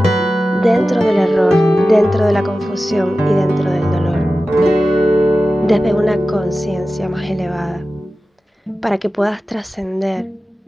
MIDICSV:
0, 0, Header, 1, 2, 480
1, 0, Start_track
1, 0, Key_signature, 2, "major"
1, 0, Tempo, 958466
1, 20, Time_signature, 4, 2, 24, 8
1, 501, Tempo, 1036269
1, 981, Tempo, 1140684
1, 1461, Tempo, 1282051
1, 1941, Tempo, 1336303
1, 3842, End_track
2, 0, Start_track
2, 0, Title_t, "Steel-string acoustic guitar"
2, 0, Program_c, 0, 25
2, 21, Note_on_c, 0, 54, 65
2, 22, Note_on_c, 0, 71, 97
2, 380, Note_on_c, 0, 62, 44
2, 501, Note_off_c, 0, 71, 0
2, 502, Note_off_c, 0, 54, 0
2, 504, Note_on_c, 0, 69, 78
2, 736, Note_on_c, 0, 67, 68
2, 742, Note_on_c, 0, 52, 52
2, 857, Note_off_c, 0, 52, 0
2, 859, Note_on_c, 0, 54, 50
2, 952, Note_off_c, 0, 62, 0
2, 981, Note_on_c, 0, 43, 58
2, 982, Note_off_c, 0, 54, 0
2, 982, Note_off_c, 0, 69, 0
2, 1105, Note_on_c, 0, 59, 40
2, 1217, Note_off_c, 0, 59, 0
2, 1222, Note_on_c, 0, 59, 38
2, 1340, Note_off_c, 0, 59, 0
2, 1347, Note_on_c, 0, 59, 38
2, 1463, Note_on_c, 0, 50, 53
2, 1575, Note_off_c, 0, 59, 0
2, 1579, Note_on_c, 0, 59, 39
2, 1694, Note_off_c, 0, 43, 0
2, 1701, Note_on_c, 0, 42, 49
2, 1817, Note_off_c, 0, 42, 0
2, 1818, Note_on_c, 0, 40, 50
2, 1912, Note_off_c, 0, 50, 0
2, 1912, Note_off_c, 0, 59, 0
2, 1941, Note_off_c, 0, 67, 0
2, 1942, Note_off_c, 0, 40, 0
2, 1946, Note_on_c, 0, 38, 54
2, 1964, Note_on_c, 0, 50, 48
2, 1981, Note_on_c, 0, 54, 48
2, 1998, Note_on_c, 0, 62, 45
2, 2012, Note_on_c, 0, 66, 65
2, 3203, Note_off_c, 0, 38, 0
2, 3208, Note_off_c, 0, 66, 0
2, 3221, Note_off_c, 0, 50, 0
2, 3238, Note_off_c, 0, 54, 0
2, 3255, Note_off_c, 0, 62, 0
2, 3842, End_track
0, 0, End_of_file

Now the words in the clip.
dentro del error, dentro de la confusión y dentro del dolor, desde una conciencia más elevada, para que puedas trascender